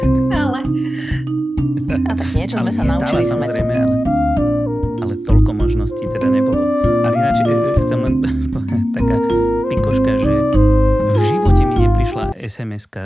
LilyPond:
<<
  \new Staff \with { instrumentName = "Flugelhorn" } { \time 5/4 \key bes \mixolydian \tempo 4 = 97 c''4 r2. r8 d''8~ | d''8 ees''4 f''8 d''8 bes'8 r4. c''8~ | c''8 d''4 f''8 d''8 c''8 r4. bes'8~ | bes'8 c''4 d''8 c''4 aes'8 g'8 f'8 g'8 | }
  \new Staff \with { instrumentName = "Marimba" } { \time 5/4 \key bes \mixolydian c'8 d'8 ees'4 ees'8 d'8 c'4 bes8 c'8 | f'4 c'8 d'8 d'4 f'8 ees'8 f'4 | c'8 d'8 f'4 f'8 d'8 c'4 bes8 c'8 | f'4 c'8 ees'8 ees'4 f'8 ees'8 f'4 | }
  \new Staff \with { instrumentName = "Upright bass" } { \clef bass \time 5/4 \key bes \mixolydian c,8 g,16 r16 c8. c8 r16 c8 f,8. bes,8 r16 c,16 r16 | bes,,8 r16 bes,,8. d,8 bes,,8. bes,8 r16 aes,,16 r16 bes,,8 r16 bes,,16~ | bes,,16 r16 f,16 r16 bes,8. bes,8 r16 bes,8 d,8. g,8 r16 bes,,16 r16 | aes,,8 r16 aes,,8. c,8 aes,,8. aes,8 r16 f,,16 r16 aes,,8 r16 aes,,16 | }
>>